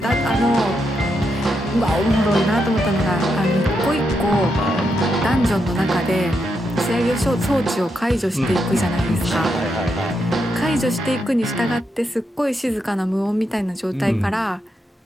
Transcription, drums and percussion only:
0.12 kick loud
0.12 open hi-hat medium
0.34 kick medium
0.34 open hi-hat medium
0.55 snare loud
0.55 clap medium
0.55 open hi-hat medium
0.78 open hi-hat medium
1.00 kick medium
1.00 open hi-hat medium
1.22 kick medium
1.22 open hi-hat medium
1.43 snare loud
1.43 clap loud
1.43 open hi-hat medium
1.56 snare soft
1.67 open hi-hat medium
1.88 kick loud
1.88 open hi-hat medium
2.11 kick medium
2.11 open hi-hat medium
2.32 snare loud
2.32 clap loud
2.32 open hi-hat medium
2.56 open hi-hat medium
2.78 kick medium
2.78 open hi-hat medium
3.00 kick medium
3.00 open hi-hat medium
3.21 snare loud
3.21 clap medium
3.21 open hi-hat medium
3.44 open hi-hat medium
3.65 kick loud
3.65 high tom medium
3.78 snare medium
3.99 high tom medium
4.10 kick medium
4.10 clap loud
4.32 mid tom medium
4.43 mid tom medium
4.55 kick medium
4.55 clap medium
4.67 mid tom medium
4.78 mid tom medium
4.99 snare loud
4.99 clap medium
5.12 snare medium
5.22 floor tom loud
5.33 kick medium
5.44 kick loud
5.44 open hi-hat medium
5.67 kick medium
5.67 open hi-hat medium
5.88 snare loud
5.88 open hi-hat medium
6.11 open hi-hat soft
6.33 kick loud
6.33 open hi-hat medium
6.55 open hi-hat medium
6.77 snare loud
6.77 open hi-hat medium
7.00 open hi-hat medium
7.22 kick loud
7.22 open hi-hat medium
7.44 kick medium
7.44 open hi-hat medium
7.66 snare loud
7.66 open hi-hat medium
7.89 open hi-hat medium
8.10 kick loud
8.10 open hi-hat medium
8.33 open hi-hat medium
8.55 snare loud
8.55 open hi-hat medium
8.77 open hi-hat medium
8.99 kick loud
8.99 open hi-hat medium
9.21 kick medium
9.21 open hi-hat medium
9.44 snare loud
9.44 open hi-hat medium
9.66 open hi-hat soft
9.87 kick loud
9.87 open hi-hat medium
10.10 open hi-hat medium
10.31 snare loud
10.31 open hi-hat medium
10.54 open hi-hat medium

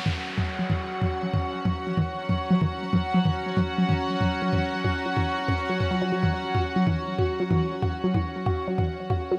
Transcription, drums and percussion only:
0.06 mid tom medium
0.38 mid tom medium
0.70 mid tom medium
1.02 mid tom medium
1.34 mid tom medium
1.65 mid tom medium
1.97 mid tom medium
2.29 mid tom medium
2.61 mid tom medium
2.93 mid tom medium
3.25 mid tom medium
3.57 mid tom medium
3.89 mid tom medium
4.21 mid tom medium
4.53 mid tom medium
4.84 mid tom medium
5.16 mid tom medium
5.48 mid tom medium
5.80 mid tom medium
6.23 mid tom medium
6.55 mid tom medium
6.87 mid tom medium
7.19 mid tom medium
7.51 mid tom medium
7.82 mid tom medium
8.14 mid tom medium
8.46 mid tom medium
8.78 mid tom medium
9.10 mid tom medium

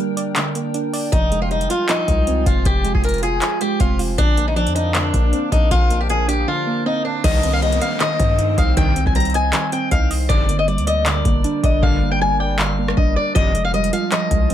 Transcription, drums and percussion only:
0.17 closed hi-hat medium
0.36 clap loud
0.36 closed hi-hat medium
0.55 closed hi-hat medium
0.74 closed hi-hat medium
0.94 open hi-hat medium
1.13 kick loud
1.13 closed hi-hat medium
1.32 closed hi-hat medium
1.51 closed hi-hat soft
1.61 closed hi-hat medium
1.70 closed hi-hat medium
1.89 clap loud
1.89 closed hi-hat medium
2.08 kick medium
2.08 closed hi-hat medium
2.27 closed hi-hat medium
2.46 kick loud
2.46 closed hi-hat medium
2.65 kick loud
2.65 closed hi-hat medium
2.85 closed hi-hat medium
2.95 kick medium
3.04 closed hi-hat medium
3.09 closed hi-hat medium
3.14 closed hi-hat soft
3.18 closed hi-hat soft
3.23 closed hi-hat medium
3.42 clap loud
3.42 closed hi-hat medium
3.61 closed hi-hat medium
3.80 kick medium
3.80 closed hi-hat medium
3.99 open hi-hat medium
4.18 kick loud
4.18 closed hi-hat medium
4.37 closed hi-hat medium
4.57 closed hi-hat soft
4.67 closed hi-hat medium
4.76 closed hi-hat medium
4.95 clap loud
4.95 closed hi-hat medium
5.14 kick medium
5.14 closed hi-hat medium
5.33 closed hi-hat medium
5.52 kick loud
5.52 closed hi-hat medium
5.71 kick loud
5.71 closed hi-hat medium
5.91 closed hi-hat medium
6.09 closed hi-hat medium
6.29 closed hi-hat medium
7.24 kick loud
7.24 closed hi-hat medium
7.24 crash loud
7.43 closed hi-hat medium
7.62 closed hi-hat soft
7.72 closed hi-hat medium
7.82 closed hi-hat medium
8.00 clap loud
8.00 closed hi-hat medium
8.20 kick medium
8.20 closed hi-hat medium
8.39 closed hi-hat medium
8.58 kick loud
8.58 closed hi-hat medium
8.77 kick loud
8.77 closed hi-hat medium
8.96 closed hi-hat medium
9.06 kick medium
9.15 closed hi-hat medium
9.20 closed hi-hat medium
9.25 closed hi-hat soft
9.30 closed hi-hat soft
9.34 closed hi-hat medium
9.53 clap loud
9.53 closed hi-hat medium
9.72 closed hi-hat medium
9.91 kick loud
9.91 closed hi-hat medium
10.11 open hi-hat medium
10.30 kick loud
10.30 closed hi-hat medium
10.49 closed hi-hat medium
10.68 closed hi-hat soft
10.78 closed hi-hat medium
10.87 closed hi-hat medium
11.06 clap loud
11.06 closed hi-hat medium
11.25 kick medium
11.25 closed hi-hat medium
11.44 closed hi-hat medium
11.63 kick loud
11.63 closed hi-hat medium
11.83 kick loud
12.59 clap loud
12.88 cross-stick loud
12.97 kick loud
13.36 kick loud
13.36 closed hi-hat medium
13.55 closed hi-hat medium
13.74 closed hi-hat soft
13.84 closed hi-hat medium
13.93 closed hi-hat medium
14.12 clap loud
14.12 closed hi-hat medium
14.31 kick medium
14.31 closed hi-hat medium
14.50 closed hi-hat medium

